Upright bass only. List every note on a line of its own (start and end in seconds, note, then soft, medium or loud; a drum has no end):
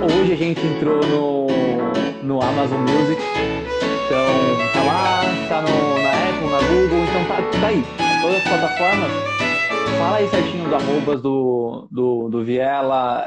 0.09 0.48 B1 medium
2.41 2.86 A2 medium
2.88 3.33 E2 medium
3.34 3.79 C#2 medium
3.80 4.25 B1 medium
4.28 4.72 A1 medium
4.74 5.19 G#1 medium
5.19 5.49 F#1 medium
5.66 6.11 A1 medium
6.12 6.58 B1 medium
6.58 7.04 C#2 medium
7.06 7.51 D2 medium
7.52 7.97 D#2 medium
7.99 8.44 E2 medium
8.45 8.91 F#2 medium
8.92 9.38 G#2 medium
9.39 9.84 B2 medium
9.85 10.31 A2 medium
10.32 10.77 F#2 medium
10.78 11.08 E2 medium
11.10 muted upright bass stroke soft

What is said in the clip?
Hoje a gente entrou no, no Amazon Music, então tá lá, tá no, na Apple, na Google, então tá, tá aí, né? Todas as plataformas. Fala aí certinho os arrobas do, do, do Viela.